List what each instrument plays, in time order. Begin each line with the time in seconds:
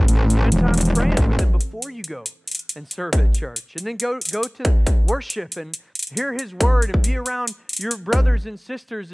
Already playing: analog synth pad E3 C4 A4
0.08 wobble bass A1, closed hi-hat
0.30 closed hi-hat
0.52 wobble bass E1, closed hi-hat
0.74 closed hi-hat
0.78 closed hi-hat
0.81 closed hi-hat
0.85 closed hi-hat
0.95 closed hi-hat
1.17 wobble bass A1, kick, closed hi-hat
1.39 kick, closed hi-hat
1.61 closed hi-hat
1.82 closed hi-hat
2.04 closed hi-hat
2.26 closed hi-hat
2.48 closed hi-hat
2.51 closed hi-hat
2.55 closed hi-hat
2.59 closed hi-hat
2.69 closed hi-hat
2.91 closed hi-hat
3.13 kick, closed hi-hat
3.34 closed hi-hat
3.56 closed hi-hat
3.78 closed hi-hat
4.00 closed hi-hat
4.21 closed hi-hat
4.25 closed hi-hat
4.29 closed hi-hat
4.33 closed hi-hat
4.43 closed hi-hat
4.65 kick, closed hi-hat
4.87 kick, closed hi-hat
5.08 closed hi-hat
5.30 closed hi-hat
5.52 closed hi-hat
5.74 closed hi-hat
5.95 closed hi-hat
5.99 closed hi-hat
6.03 closed hi-hat
6.17 closed hi-hat
6.39 closed hi-hat
6.61 kick, closed hi-hat
6.82 closed hi-hat
6.94 kick
7.04 closed hi-hat
7.26 closed hi-hat
7.47 closed hi-hat
7.69 closed hi-hat
7.73 closed hi-hat
7.76 closed hi-hat
7.81 closed hi-hat
7.91 closed hi-hat
8.13 kick, closed hi-hat